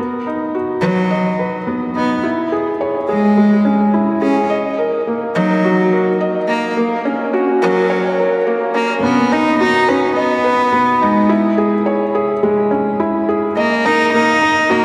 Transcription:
Already playing: B3
0.27 D#4
0.55 F#4
0.81 F#3 B4
1.11 D#5
1.39 B4
1.67 B3
1.95 B3 D#4
2.23 E4
2.52 G#4
2.81 C#5
3.08 G#3 G#4
3.37 G#3
3.65 C#4
3.94 E4
4.21 C#4 G#4
4.50 D#5
4.78 A#4
5.07 A#3
5.35 F#3 D#4
5.65 F#4
5.93 A#4
6.21 D#5
6.48 A#3 A#4
6.77 A#3
7.05 C#4
7.33 F#4
7.62 F#3 A#4
7.90 C#5
8.19 A#4
8.47 A#3
8.74 A#3 C#4
9.03 B3
9.32 D#4
9.60 D#4 F#4
9.88 C#4 B4
10.16 B3 D#5
10.44 B4
10.73 B3
11.01 G#3 D#4
11.29 E4
11.58 G#4
11.86 C#5
12.15 G#4
12.43 G#3
12.71 C#4
13.00 E4
13.29 G#4
13.57 A#3 D#5
13.85 D#4 A#4
14.14 A#3 D#4
14.41 D#4
14.69 A#3 F#4

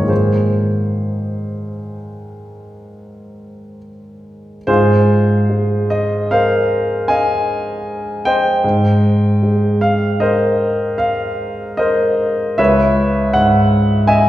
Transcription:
Already playing: F#2 G#2 D#3 E3 C#4 G#4 C#5 D#5
0.00 A#3 F4
0.07 G#4 C5
4.67 G#2 F4 G#4 C5
5.50 G#3
5.90 D#5
6.31 A#4 C5 F5
7.08 D#5 F5 G#5
8.25 C5 D#5 G5
8.64 G#2
9.43 G#3
9.81 F5
10.20 A#4 C5 D#5
10.98 F5
11.77 A#4 C5 D#5
12.58 C#2 B4 C#5 E5
13.33 G#2 F#5
14.07 D#5 E5 G#5

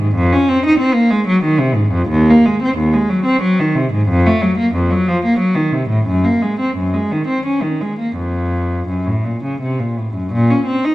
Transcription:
0.00 G#2
0.15 F2
0.33 C#4
0.49 C4
0.66 D#4
0.79 C4
0.94 A#3
1.10 G#3
1.27 F#3
1.43 D#3
1.59 C3
1.75 G#2
1.92 F2
2.09 D#2
2.30 A#3
2.46 G#3
2.62 C4
2.77 D#2
2.93 G#3
3.10 F#3
3.25 C4
3.42 F#3
3.59 D#3
3.75 C3
3.93 G#2
4.09 F2
4.26 A3
4.42 F#3
4.58 A#3
4.75 F2
4.90 F#3
5.08 F3
5.25 A#3
5.39 F#3
5.55 D#3
5.72 C3
5.89 A2
6.07 F#2
6.24 A#3
6.42 G#3
6.60 C4
6.77 F#2
6.94 G#3
7.12 D#3
7.27 C4
7.46 C#4
7.62 D#3
7.81 G#3
7.99 A#3
8.17 F2
8.88 F#2
9.07 A2
9.24 A#2
9.43 C#3
9.61 C3
9.79 A#2
9.97 A2
10.14 F#2
10.32 A#2
10.50 C#4
10.66 C4
10.85 D#4

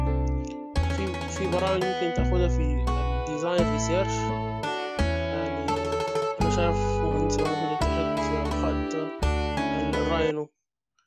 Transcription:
Already playing: C2 D4
0.06 C4 F4 A4
0.76 E2 E3 C#4
0.83 C#4
0.90 C#4
0.98 C#4
1.07 C#4
1.14 C#4
1.21 C#4
1.28 C#4
1.36 C#4
1.44 B3 C#4 E4 G#4
1.52 C#4
1.59 C#4
1.67 C#4
1.81 B3
2.17 B1 B2
2.87 B3 E4 F#4 G#4 B4
3.58 A1 A3 E4 A4
4.28 E4 A4 C#5
4.63 D4 F#4
4.99 E2 E3 C#4 E4
5.68 E4 A4 C#5
5.76 A4
5.85 A4
5.92 A4
6.00 A4
6.07 A4
6.15 A4
6.22 A4
6.40 G1 B3 G#4 B4
7.10 G3 D4 B4
7.38 G#4 B4
7.45 F#4 A4
7.80 D2 D3 E4 G4
8.17 E4 G#4
8.44 F#4 A4
8.51 D4 E4 G4 B4
9.22 D2 D3 D4 F#4
9.57 C#4 E4
9.92 B3 D4 F#4 A4

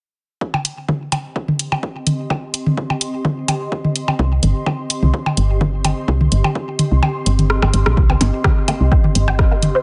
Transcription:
0.41 C4, kick
0.54 high tom, percussion blips
0.65 closed hi-hat
0.89 D#5, kick, high tom
0.93 G4
1.08 C6
1.12 closed hi-hat, high tom, percussion blips
1.36 kick
1.48 high tom
1.59 closed hi-hat
1.72 high tom, percussion blips
1.83 kick
2.07 closed hi-hat, high tom
2.30 kick, high tom, percussion blips
2.54 closed hi-hat
2.67 high tom
2.77 kick
2.90 high tom, percussion blips
3.01 closed hi-hat
3.25 kick, high tom
3.48 closed hi-hat, high tom, percussion blips
3.72 kick
3.85 high tom
3.96 closed hi-hat
4.08 high tom, percussion blips
4.19 C2, kick
4.43 G1, closed hi-hat, high tom
4.66 kick, high tom, percussion blips
4.90 closed hi-hat
5.03 C2, high tom
5.14 kick
5.26 high tom, percussion blips
5.37 G1, closed hi-hat
5.61 kick, high tom
5.85 closed hi-hat, high tom, percussion blips
6.08 C2, kick
6.21 high tom
6.32 G1, closed hi-hat
6.44 high tom, percussion blips
6.55 kick
6.79 closed hi-hat, high tom
6.92 C2
7.03 high tom, percussion blips
7.26 G1, closed hi-hat
7.39 closed hi-hat, high tom
7.50 cross-stick
7.62 G1, cross-stick, high tom, percussion blips
7.74 G1, closed hi-hat
7.86 A#1, cross-stick
7.97 C2, kick
8.10 C4, high tom, percussion blips
8.21 G1, closed hi-hat, percussion blips
8.44 G4, kick, cross-stick, high tom
8.68 A#3, closed hi-hat, high tom, percussion blips
8.81 C2
8.92 C4, kick
9.04 high tom
9.15 G1, closed hi-hat
9.28 G4, high tom, percussion blips
9.39 kick, cross-stick
9.51 A#3
9.63 closed hi-hat, high tom
9.75 C4

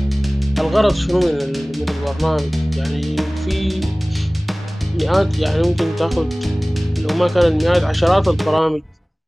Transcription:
Already playing: C#2
0.11 closed hi-hat
0.23 C#2, closed hi-hat
0.42 closed hi-hat
0.56 C#4, snare, closed hi-hat
0.75 closed hi-hat
0.89 B1 E3, closed hi-hat
1.09 closed hi-hat
1.21 D#2, closed hi-hat
1.40 closed hi-hat
1.54 D#2, closed hi-hat
1.74 closed hi-hat
1.87 snare, closed hi-hat
2.07 closed hi-hat
2.20 D#2, closed hi-hat
2.39 closed hi-hat
2.53 D#2, closed hi-hat
2.72 closed hi-hat
2.85 D#2, closed hi-hat
3.03 closed hi-hat
3.17 D#4, snare, closed hi-hat
3.37 closed hi-hat
3.50 C#2 G3, closed hi-hat
3.70 closed hi-hat
3.82 D#2 G#2, closed hi-hat
4.01 closed hi-hat
4.15 G#2, closed hi-hat
4.35 closed hi-hat
4.48 snare, closed hi-hat
4.68 closed hi-hat
4.81 D#2 G#2, closed hi-hat
4.99 closed hi-hat
5.14 G#2, closed hi-hat
5.33 closed hi-hat
5.46 G#2, closed hi-hat
5.64 closed hi-hat
5.78 G#4, snare, closed hi-hat
5.97 closed hi-hat
6.11 C#2 B3, closed hi-hat
6.31 closed hi-hat
6.43 D#2 G#2, closed hi-hat
6.62 closed hi-hat
6.75 G#2, closed hi-hat
6.96 closed hi-hat
7.09 snare, closed hi-hat
7.29 closed hi-hat
7.40 D#2 G#2, closed hi-hat
7.60 closed hi-hat
7.74 G#2, closed hi-hat
7.94 closed hi-hat
8.07 G#2, closed hi-hat
8.25 closed hi-hat
8.39 G#4, snare, closed hi-hat

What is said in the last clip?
الغرض شنو من من البرنامج؟ يعني في مئات يعني ممكن تاخد لو ما كان المئات عشرات البرامج